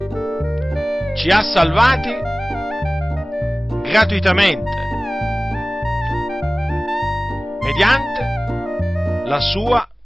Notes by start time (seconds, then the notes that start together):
Already playing: G1
0.00 G4
0.10 A#3 D4 G4 A#4
0.15 A4
0.40 D2 A#4
0.61 C5
0.70 A#3 D4 G4 A#4
0.75 D5
1.00 G1
1.29 A#3 D4 G4 A#4
1.61 D2 F5
1.89 A#3 D4 G4 A#4
1.94 G5
2.10 D#5
2.21 G1 F5
2.39 G5
2.50 A#3 D4 G4 A#4
2.54 F5
2.71 A5
2.82 D2 G5
3.01 F5
3.10 A#3 D4 G4 A#4
3.17 D#5
3.32 D5
3.41 A#1
3.69 A#3 D4 F4 A#4
4.01 F2
4.30 A#3 D4 F4 A#4
4.61 G1
4.66 A#5
4.91 A#3 D4 G4 A#4 G5
5.21 A1
5.51 A#3 D4 G4 A#4 A5
5.82 A#1 A#5
6.01 A5
6.09 A#3 D4 F4 A#4
6.14 A#5
6.29 G5
6.42 D2 F5
6.58 G5
6.69 A#3 D4 F4 A#4 A5
6.87 A#5
7.02 G1
7.29 A#3 D4 G4 A#4
7.62 A1 C6
7.76 A#5
7.88 A#3 D4 G4 A#4
8.06 A5
8.20 A#1 G5
8.37 F5
8.47 A#3 D4 F4 A#4
8.66 D#5
8.79 F2 D5
8.95 D#5
9.06 A#3 D4 F4 A#4
9.27 F5
9.39 G1
9.66 A#3 D4 G4 A#4